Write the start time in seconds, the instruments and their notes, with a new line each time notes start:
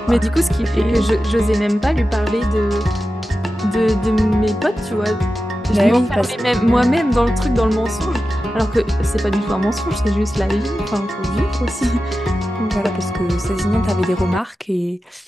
Already playing: kora C#3 G#3 C#4 F4 G#4
0.07 upright bass C#2, cabasa
0.22 claves
0.35 kora F3, closed hi-hat, cabasa
0.50 upright bass C#2, kora C#3, kick, cabasa
0.65 kora G#4, closed hi-hat, cabasa, claves
0.79 kora G#3
0.94 upright bass C#2, kora C#4, kick, closed hi-hat, cabasa
1.09 kora F4, cross-stick, cabasa, claves
1.24 kora C#4, closed hi-hat, cabasa
1.39 upright bass C#2, kora G#3
1.54 closed hi-hat, cabasa, claves
1.69 cabasa
1.83 upright bass C#2, kora F3, closed hi-hat, cabasa
1.97 kora C#3, kick, claves
2.12 kora G#4, closed hi-hat, cabasa
2.26 kora G#3, cross-stick, cabasa
2.41 upright bass C#2, kora C#4, cabasa, claves
2.56 kora F4
2.71 kora C#4, closed hi-hat, cabasa
2.76 closed hi-hat
2.81 closed hi-hat
2.85 upright bass F#2, kora F#3, kick, closed hi-hat, cabasa, claves
2.91 closed hi-hat
2.95 closed hi-hat
3.01 closed hi-hat, cabasa
3.23 closed hi-hat
3.29 upright bass F#2, kora C#3, cabasa, claves
3.44 kora A#2, cross-stick, cabasa
3.58 kora F#4, closed hi-hat, cabasa
3.74 upright bass F#2, kora F#3, claves
3.88 kora A#3, kick, closed hi-hat, cabasa
4.03 kora C#4, kick, cabasa
4.18 upright bass F#2, kora A#3, closed hi-hat, cabasa, claves
4.32 kora F#3, kick
4.48 closed hi-hat, cabasa
4.62 cross-stick, cabasa, claves
4.76 upright bass F#2, kora C#3, cabasa
4.91 kora A#2
5.06 kora F#4, closed hi-hat, cabasa, claves
5.20 upright bass F#2, kora F#3, kick, cabasa
5.35 kora A#3, closed hi-hat, cabasa
5.50 kora C#4, claves
5.64 upright bass F#2, kora A#3, kick, closed hi-hat, cabasa
5.79 kora F#3, cross-stick, cabasa
5.94 closed hi-hat, cabasa, claves
6.09 upright bass F#2
6.23 kora C#3, closed hi-hat, cabasa
6.38 kora A#2, cabasa, claves
6.53 upright bass F#2, kora F#4, closed hi-hat, cabasa
6.67 kora F#3, kick
6.83 kora A#3, closed hi-hat, cabasa, claves
6.97 kora C#4, cross-stick, cabasa
7.12 upright bass F#1, kora A#3, closed hi-hat, cabasa
7.27 kora F#3, claves
7.42 closed hi-hat, cabasa
7.55 upright bass C#2, kora C#3, synth texture C#6, kick, cabasa
7.71 kora G#4, closed hi-hat, cabasa
7.85 kora G#3, claves
7.99 upright bass C#2, kora C#4, closed hi-hat, cabasa
8.15 kora F4, cross-stick, cabasa
8.29 kora C#4, closed hi-hat, cabasa, claves
8.43 upright bass C#2, kora G#3
8.59 kick, closed hi-hat, cabasa
8.73 kick, cabasa, claves
8.88 upright bass C#2, kora C#3, closed hi-hat, cabasa
9.03 kora C#3, kick
9.18 kora G#4, closed hi-hat, cabasa, claves
9.33 kora G#3, cross-stick, cabasa
9.47 upright bass C#2, kora C#4, cabasa
9.62 kora F4, claves
9.77 kora C#4, closed hi-hat, cabasa
9.91 upright bass C#2, kora G#3, kick, cabasa
10.06 closed hi-hat, cabasa, claves
10.35 upright bass C#2, kora C#3, kick, closed hi-hat, cabasa
10.49 kora C#3, cross-stick, cabasa, claves
10.64 kora G#4, closed hi-hat, cabasa
10.79 upright bass C#2, kora G#3
10.87 closed hi-hat
10.94 kora C#4, cabasa
11.09 kora F4, cabasa, claves
11.23 upright bass C#2, kora C#4, closed hi-hat, cabasa
11.37 kora G#3, kick, claves
11.53 closed hi-hat, cabasa
11.68 cross-stick, cabasa
11.82 upright bass C#2, kora C#3, cabasa, claves
11.96 kora C#3
12.11 kora G#4, closed hi-hat, cabasa
12.26 upright bass F#2, kora F#3, kick, cabasa, claves
12.41 kora A#3, closed hi-hat, cabasa
12.55 kora C#4
12.70 upright bass F#2, kora A#3, closed hi-hat, cabasa, claves
12.85 kora F#3, cross-stick, cabasa
13.01 closed hi-hat, cabasa
13.15 upright bass F#2, claves
13.29 kora A#2, kick, closed hi-hat, cabasa
13.44 kora A#2, kick, cabasa
13.59 upright bass F#2, kora F#4, closed hi-hat, cabasa, claves
13.73 kora F#3, kick
13.88 kora A#3, closed hi-hat, cabasa
14.02 kora C#4, cross-stick, cabasa, claves
14.17 upright bass F#2, kora A#3, cabasa
14.32 kora F#3